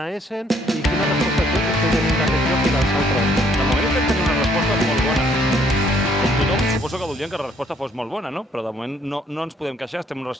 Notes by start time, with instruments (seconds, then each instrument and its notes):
0.50 snare
0.68 snare
0.85 upright bass D2, overdriven electric guitar D3 A3 D4, kick, crash
1.02 upright bass D2, overdriven electric guitar D3 A3 D4, crash
1.19 upright bass D2, overdriven electric guitar D3 A3 D4, snare, crash
1.38 upright bass D2, overdriven electric guitar D3 A3 D4, kick, crash
1.55 upright bass A1, overdriven electric guitar A2 E3 A3, kick, crash
1.73 upright bass A1, overdriven electric guitar A2 E3 A3, crash
1.90 upright bass A1, overdriven electric guitar A2 E3 A3, snare, crash
2.10 upright bass A1, overdriven electric guitar A2 E3 A3, kick, crash
2.27 upright bass C2, overdriven electric guitar C3 G3 C4, kick, crash
2.45 upright bass C2, overdriven electric guitar C3 G3 C4, crash
2.64 upright bass C2, overdriven electric guitar C3 G3 C4, snare, crash
2.82 upright bass G1, overdriven electric guitar G2 D3 G3, kick, crash
3.00 upright bass G1, overdriven electric guitar G2 D3 G3, crash
3.17 upright bass G1, overdriven electric guitar G2 D3 G3, crash
3.35 upright bass G1, overdriven electric guitar G2 D3 G3, snare, crash
3.54 overdriven electric guitar G2 D3 G3, kick, crash
3.71 upright bass D2, overdriven electric guitar D3 A3 D4, kick, crash
3.89 upright bass D2, overdriven electric guitar D3 A3 D4, crash
4.07 upright bass D2, overdriven electric guitar D3 A3 D4, snare, crash
4.26 upright bass D2, overdriven electric guitar D3 A3 D4, kick, crash
4.43 upright bass A1, overdriven electric guitar A2 E3 A3, kick, crash
4.62 upright bass A1, overdriven electric guitar A2 E3 A3, crash
4.79 upright bass A1, overdriven electric guitar A2 E3 A3, snare, crash
4.98 upright bass C#2, overdriven electric guitar A2 E3 A3, kick, crash
5.15 upright bass C2, overdriven electric guitar C3 G3 C4, kick, crash
5.33 upright bass C2, overdriven electric guitar C3 G3 C4, crash
5.51 upright bass C2, overdriven electric guitar C3 G3 C4, snare, crash
5.69 upright bass G1, overdriven electric guitar G2 D3 G3, kick, crash
5.87 upright bass G1, overdriven electric guitar G2 D3 G3, crash
6.05 upright bass G1, overdriven electric guitar G2 D3 G3, crash
6.22 upright bass B1, overdriven electric guitar G2 D3 G3, snare
6.40 overdriven electric guitar G2 D3 G3, floor tom
6.58 upright bass A1, overdriven electric guitar A2 E3 A3, kick, open hi-hat